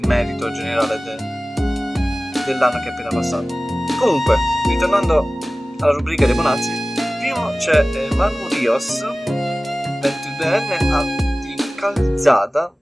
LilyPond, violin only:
\new Staff \with { instrumentName = "Violin" } { \time 4/4 \key bes \minor \tempo 4 = 78 f''8 ges''4 f''8 ges''8 aes''8 ges''4 | f''8 bes''2. r8 | aes''4 f''8 ees''8 des''4. ees''8 | f''8 f''8 aes''2~ aes''8 r8 | }